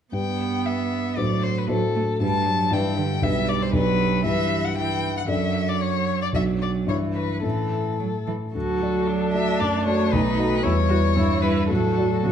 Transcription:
0.12 G2 B3 D4 G4 B4 G5
0.66 E5
1.16 A2 F#3 D4 F#4 C5 D5
1.43 C5
1.58 B4
1.68 A2 F#3 D4 F#4 A4 C5
1.96 A3
2.20 G2 G3 D4 G4 B4 A5
2.46 F#3
2.71 G2 E3 D4 G4 B4 G5
2.98 D3
3.22 B1 G3 D4 G4 B4 E5
3.49 D5
3.62 C5
3.73 B1 F#3 D4 G4 B4
4.24 G2 E3 E4 G4 B4 E5
4.65 F#5
4.78 E3 G5
5.17 F#5
5.27 F#2 F#3 D4 A4 D5 E5
5.69 D5
5.81 C#5
6.22 D5
6.33 B1 F#3 D4 F#4 D5 E5
6.62 D5
6.86 G2 E3 D4 E4 C#5 E5
7.15 B4
7.42 A2 E3 C#4 E4 A4 E5
8.00 F#3
8.27 E3
8.55 D2 F#3 F#4 A4
8.81 A3 F#4 D5
9.08 D4
9.33 A3 F#4 D5 E5
9.59 F#2 A3 D5
9.85 A3 F#4 C#5 D5
10.12 B1 D#4 B4
10.39 A3 F#4 D#5
10.63 E2 G3 E4 C#5
10.89 G3 E4 F#4 B4
11.16 G2 E3 E4
11.42 G3 E4 B4
11.69 A2 F#3 F#4 A4
11.97 F#3 F#4 D5
12.23 A2 C#3 F#4

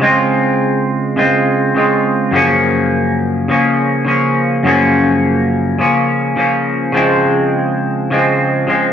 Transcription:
0.00 C#3 G#3 C4
0.05 F4
1.16 C#3 G#3 C4 F4
1.75 C#3 G#3 C4 F4
2.31 F#2 C#3 F3 A#3
2.36 C#4
3.48 C#3 F3 A#3 C#4
4.05 C#3 F3 A#3 C#4
4.63 F#2 C#3 F3 A#3
4.68 C#4
5.79 C#3 F3 A#3 C#4
6.36 C#3 F3 A#3 C#4
6.92 C#3 F3
6.97 G#3 C4
8.10 C#3 F3 G#3 C4
8.67 C#3 F3 G#3 C4

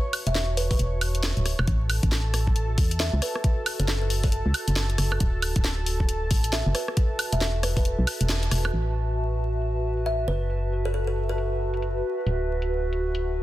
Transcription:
Already playing: F#4 B4 C#5 E5 A5 C#6
0.13 open hi-hat, high woodblock
0.27 E1 E5, closed hi-hat
0.35 E5, snare
0.57 B4, open hi-hat
0.71 B4, kick, open hi-hat
0.79 E1, closed hi-hat
1.01 open hi-hat, high woodblock
1.15 closed hi-hat
1.23 snare, closed hi-hat
1.37 D1, closed hi-hat
1.46 cross-stick, open hi-hat
1.59 E1, cross-stick, high woodblock
1.67 A1 F#4 A4 A5, kick, closed hi-hat
1.90 open hi-hat, high woodblock
2.03 A1, kick, closed hi-hat
2.12 snare
2.34 cross-stick, open hi-hat
2.47 kick
2.56 closed hi-hat
2.78 E2, kick, open hi-hat
2.91 closed hi-hat
3.00 E5, snare, closed hi-hat
3.13 C#2
3.22 B4, cross-stick, open hi-hat
3.35 cross-stick
3.44 kick, closed hi-hat
3.66 open hi-hat, high woodblock
3.79 F#1 A4, closed hi-hat
3.88 A4, snare
4.02 A4
4.10 open hi-hat
4.23 A4, kick, open hi-hat
4.32 closed hi-hat
4.46 C#2
4.54 open hi-hat, high woodblock
4.68 F#1, closed hi-hat
4.76 snare, closed hi-hat
4.90 closed hi-hat
4.98 F#1, cross-stick, open hi-hat
5.12 cross-stick, high woodblock
5.20 D1, kick, closed hi-hat
5.42 open hi-hat, high woodblock
5.56 D1, kick, closed hi-hat
5.64 E5, snare
5.72 B4
5.83 A5, open hi-hat
6.00 kick
6.09 closed hi-hat
6.31 A1, kick, open hi-hat
6.44 closed hi-hat
6.53 E5, snare, closed hi-hat
6.66 F#1
6.75 B4, cross-stick, open hi-hat
6.88 cross-stick
6.97 kick, closed hi-hat
7.19 open hi-hat, high woodblock
7.32 E1 E5, closed hi-hat
7.41 E5, snare
7.63 B4, cross-stick, open hi-hat
7.77 B4, kick, open hi-hat
7.85 closed hi-hat
7.99 B1
8.07 open hi-hat, high woodblock
8.21 E1, closed hi-hat
8.29 snare, closed hi-hat
8.43 closed hi-hat
8.51 E1, cross-stick, open hi-hat
8.65 cross-stick, high woodblock
8.73 A1 F#4 F#5, closed hi-hat, crash
9.09 closed hi-hat
9.40 closed hi-hat
9.62 closed hi-hat
9.97 closed hi-hat
10.06 E5, closed hi-hat
10.28 F#1 B4
10.50 closed hi-hat
10.85 A4, closed hi-hat
10.94 A4
11.07 A4
11.16 closed hi-hat
11.29 A4
11.38 closed hi-hat
11.74 closed hi-hat
11.82 closed hi-hat
12.26 D1, closed hi-hat
12.62 closed hi-hat
12.93 closed hi-hat
13.15 closed hi-hat

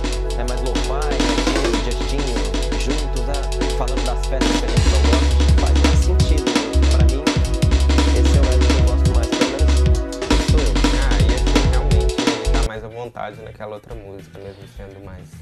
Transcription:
Already playing: F#1 F#4 A4 B4 E5 G#5
0.04 snare
0.12 closed hi-hat
0.30 closed hi-hat
0.48 closed hi-hat
0.57 closed hi-hat
0.66 closed hi-hat
0.75 snare
0.84 closed hi-hat
1.02 closed hi-hat
1.11 snare
1.20 snare, open hi-hat
1.24 snare, open hi-hat
1.29 snare, open hi-hat
1.38 snare, open hi-hat
1.47 snare, open hi-hat
1.55 snare, open hi-hat
1.64 snare, open hi-hat
1.73 snare, closed hi-hat
1.91 F#4 A4 B4 E5 G#5, closed hi-hat
2.00 snare
2.09 closed hi-hat
2.18 snare
2.27 open hi-hat
2.36 snare
2.45 closed hi-hat
2.54 snare
2.63 closed hi-hat
2.72 snare
2.80 closed hi-hat
2.90 snare
2.98 closed hi-hat
3.16 closed hi-hat
3.34 closed hi-hat
3.43 closed hi-hat
3.52 closed hi-hat
3.61 snare
3.70 closed hi-hat
3.88 closed hi-hat
3.97 snare
4.06 closed hi-hat
4.23 closed hi-hat
4.41 snare, open hi-hat
4.46 snare, open hi-hat
4.50 snare, open hi-hat
4.54 snare, open hi-hat
4.59 closed hi-hat
4.68 snare
4.77 C#2, kick, closed hi-hat, crash
4.86 snare
4.95 closed hi-hat
5.04 snare
5.13 snare, open hi-hat
5.22 snare
5.30 C#2, closed hi-hat
5.40 snare
5.48 kick, closed hi-hat
5.58 snare
5.66 C#2, closed hi-hat
5.76 snare
5.84 snare, closed hi-hat
5.93 kick
6.02 closed hi-hat
6.20 kick, closed hi-hat
6.29 closed hi-hat
6.38 closed hi-hat
6.47 snare
6.55 snare, closed hi-hat
6.73 C#2, closed hi-hat
6.82 snare
6.91 closed hi-hat
7.00 kick
7.09 closed hi-hat
7.27 snare, closed hi-hat
7.36 kick
7.45 G#1, closed hi-hat
7.54 closed hi-hat
7.62 C#2, kick, closed hi-hat
7.71 snare
7.80 closed hi-hat
7.89 snare
7.98 snare, open hi-hat
8.07 snare
8.16 C#2, closed hi-hat
8.25 snare
8.34 kick, closed hi-hat
8.43 snare
8.52 C#2, closed hi-hat
8.61 snare
8.70 snare, closed hi-hat
8.79 kick
8.87 closed hi-hat
9.05 kick, closed hi-hat
9.14 closed hi-hat
9.23 closed hi-hat
9.32 snare
9.41 snare, closed hi-hat
9.59 C#2, closed hi-hat
9.68 snare
9.77 closed hi-hat
9.86 kick
9.95 closed hi-hat
10.13 closed hi-hat
10.22 snare
10.30 G#1, snare, open hi-hat
10.40 snare
10.48 F#1, kick, closed hi-hat
10.58 snare
10.66 closed hi-hat
10.75 snare
10.84 snare, open hi-hat
10.93 snare
11.02 F#1, closed hi-hat
11.11 snare
11.20 kick, closed hi-hat
11.29 snare
11.38 F#1, closed hi-hat
11.47 snare
11.56 snare, closed hi-hat
11.65 kick
11.73 closed hi-hat
11.91 kick, closed hi-hat
12.01 closed hi-hat
12.09 closed hi-hat
12.18 snare
12.27 snare, closed hi-hat
12.45 F#1, closed hi-hat
12.54 snare
12.63 closed hi-hat

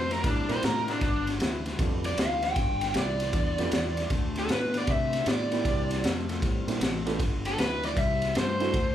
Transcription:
Already playing: F2 C5
0.11 C3 A3 A#4, snare, ride
0.24 A2 C3 G3 D4, kick, snare, ride
0.48 A#2 A#3 C4 D4 E4 G4 C5, snare, ride
0.62 A2 C3 A3 A#4, snare, ride
0.88 C3 A3 D4, snare, ride
1.01 G1 G2 D3 D4, kick, snare, ride
1.27 snare, ride
1.40 D2 G2 E3, snare, ride
1.66 G2 E3, snare, ride
1.79 F2 G2 D3 A3 B3 D4 F4 G4, kick, snare, ride
2.04 D5, snare, ride
2.17 D2 G2 E3 F5, snare, ride
2.42 G2 E3 G5, snare, ride
2.56 G1 G2 D3, kick, snare, ride
2.81 snare, ride
2.94 C2 G2 E3 D5, snare, ride
3.20 G2 E3, snare, ride
3.33 E2 G2 D3, kick, snare, ride
3.58 F2 A3 B3 D4 F4 G4, snare, ride
3.71 E2 G2 E3, snare, ride
3.97 G2 E3, snare, ride
4.10 D2 D3 A3, kick, snare, ride
4.35 A4, snare, ride
4.49 A2 D3 B3, snare, ride
4.53 B4
4.74 D3 B3 D5, snare, ride
4.87 C3 D3 A3, kick, snare, ride
4.91 E5
5.13 snare, ride
5.26 A2 D3 B3 D5, snare, ride
5.52 D3 A#3 B3 C4 D4 E4 G4, snare, ride
5.65 C2 C3 G3, kick, snare, ride
5.91 snare, ride
6.04 F2 C3 A3, snare, ride
6.29 C3 A3, snare, ride
6.42 A2 C3 G3, kick, snare, ride
6.67 A#2 A#3 C4 D4 E4 G4, snare, ride
6.81 A1 C3 A3, snare, ride
7.05 C3 A3 B3 D4 F4 G4, snare, ride
7.19 G1 G2 D3, kick, snare, ride
7.45 A4, snare, ride
7.58 D2 G2 E3 B4, snare, ride
7.83 G2 E3 D5, snare, ride
7.97 C2 C3 G3 E5, kick, snare, ride
8.22 snare, ride
8.35 G2 C3 A3 C5, snare, ride
8.59 C3 A3 C4 D4 E4 F#4, snare, ride
8.74 D2 D3 A3, kick, snare, ride

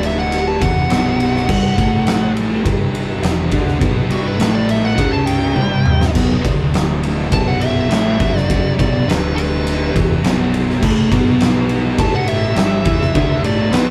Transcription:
Already playing: D1 D2 D3
0.03 E5, ride
0.19 F#5
0.32 ride
0.48 A5
0.61 E1 E2 E3 F#5, kick, ride
0.89 B0 B1 B2, snare, ride
1.20 ride
1.36 snare
1.48 G1 G2 G3, kick, crash
1.77 A1 A2 A3, kick, ride
2.07 snare, ride
2.37 ride
2.64 G1 G2 G3, kick, ride
2.95 ride
3.22 E1 E2 E3, snare, ride
3.51 D2 D3 D4, kick, ride
3.68 snare
3.79 B1 B2 B3, kick, ride
4.09 G1 G2 G3 F#4, ride
4.27 B4
4.38 A1 A2 A3, snare, ride
4.55 D5
4.69 E5, ride
4.85 F#5
4.96 C#2 C#3 C#4, kick, ride
5.13 A5
5.26 G5, ride
5.54 G1 G2 G3, high tom
5.86 mid tom
6.01 snare
6.13 B0 B1 B2, kick, crash
6.41 D1 D2 D3, kick, ride
6.74 snare, ride
7.03 ride
7.30 B0 B1 B2 A5, kick, ride
7.48 F#5
7.61 E5, ride
7.89 A1 A2 A3, snare, ride
8.19 F#1 F#2 F#3, kick, ride
8.37 D5, snare
8.50 kick, ride
8.78 B0 B1 B2 D5, kick, ride
9.06 D1 D2 D3 B4, ride
9.11 snare
9.36 B4, ride
9.67 ride
9.94 E1 E2 E3, kick, ride
10.23 B0 B1 B2, snare, ride
10.54 ride
10.70 snare
10.81 A1 A2 A3, kick, crash
11.10 B1 B2 B3, kick, ride
11.41 snare, ride
11.69 ride
11.97 A1 A2 A3 A5, kick, ride
12.15 F#5
12.28 E5, ride
12.55 G1 G2 G3, snare, ride
12.84 E2 E3 E4, kick, ride
13.02 snare
13.13 D2 D3 D4, kick, ride
13.43 A1 A2 A3 D5, ride
13.71 B1 B2 B3 B4, snare, ride

